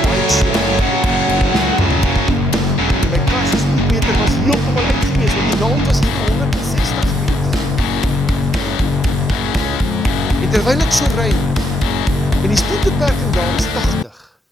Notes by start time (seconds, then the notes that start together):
0.03 F#1 F#2 C#3 F#3 A4 C#5, kick, crash
0.29 C#2, crash
0.41 kick
0.53 F#1 F#2 C#3 F#3 A4 C#5, snare, crash
0.79 F#2 C#3 F#3 C#5 F#5, kick, crash
1.04 F#1 F#2 C#3 F#3, kick, crash
1.28 F#1, crash
1.41 kick
1.54 C#2 F#2 C#3 F#3, snare
1.78 C#2 F#2 C#3 F#3, mid tom
1.91 floor tom
2.03 F#1 F#2 C#3 F#3, kick, ride bell
2.16 kick
2.28 F#1 F#2 C#3, kick
2.52 F#1 F#2 C#3, snare, ride bell
2.78 E1 F#2 C#3 F#3
2.90 kick
3.03 F#2 C#3, kick, ride bell
3.15 kick
3.27 F#1 F#2 C#3 F#3, kick
3.52 F#1 F#2 C#3, snare, ride bell
3.77 F#1 F#2 C#3
3.90 kick
4.02 F#1 F#2 C#3 F#3, kick, ride bell
4.15 kick
4.27 F#1 F#2 C#3, kick
4.53 F#1 F#2 C#3, snare, ride bell
4.77 E1 F#2 C#3 F#3
4.90 kick
5.02 F#2 C#3, kick, ride bell
5.15 kick
5.28 F#1 F#2 C#3 F#3, kick
5.52 F#1 F#2 C#3, snare, ride bell
5.78 F#1 F#2 C#3
5.90 kick
6.02 F#1 F#2 C#3 F#3, kick, open hi-hat
6.28 F#1 F#2 C#3, kick, open hi-hat
6.53 F#1 F#2 C#3, kick, snare, open hi-hat
6.78 B1 F#2 C#3 F#3, kick, open hi-hat
7.02 F#1 F#2 C#3, kick, open hi-hat
7.28 F#1 F#2 C#3, kick, open hi-hat
7.53 F#1 F#2 C#3, kick, snare, open hi-hat
7.78 F#1 F#2 C#3 F#3, kick, open hi-hat
8.03 F#1 F#2 C#3, kick, open hi-hat
8.29 F#1 F#2 C#3, kick, open hi-hat
8.54 F#1 F#2 C#3 F#3, kick, snare, open hi-hat
8.79 F#1 F#2 C#3, kick, open hi-hat
9.04 F#1 F#2 C#3, kick, open hi-hat
9.29 F#1 F#2 C#3 F#3, kick, open hi-hat
9.54 C#2 C#3 G#3 C#4, kick, snare, open hi-hat
9.80 F2 C#3 G#3, kick, open hi-hat
10.05 F#1 F#2 C#3 F#3, kick, open hi-hat
10.30 F#1 F#2 C#3, kick, open hi-hat
10.55 F#1 F#2 C#3, kick, snare, open hi-hat
10.79 B1 F#2 C#3 F#3, kick, open hi-hat
11.06 F#1 F#2 C#3, kick, open hi-hat
11.31 F#1 F#2 C#3, kick, open hi-hat
11.56 F#1 F#2 C#3, kick, snare, open hi-hat
11.81 F#1 F#2 C#3 F#3, kick, open hi-hat
12.06 F#1 F#2 C#3, kick, open hi-hat
12.32 F#1 F#2 C#3, kick, open hi-hat
12.57 F#1 F#2 C#3 F#3, kick, snare, open hi-hat
12.82 F#1 F#2 C#3, kick, open hi-hat
13.07 F#1 F#2 C#3, kick, open hi-hat
13.33 F#1 F#2 C#3 F#3, kick, open hi-hat
13.57 D2 D3 A3 D4, kick, snare, open hi-hat
13.83 F2 D3 A3, kick, open hi-hat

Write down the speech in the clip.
baie swaar geword. Weet nie hoekom nie. En my kar se spoedmeter was heeltemal uit gewees want die naald was hier by 160 gewees. En terwyl ek so ry en die spoedbeperking daar is 80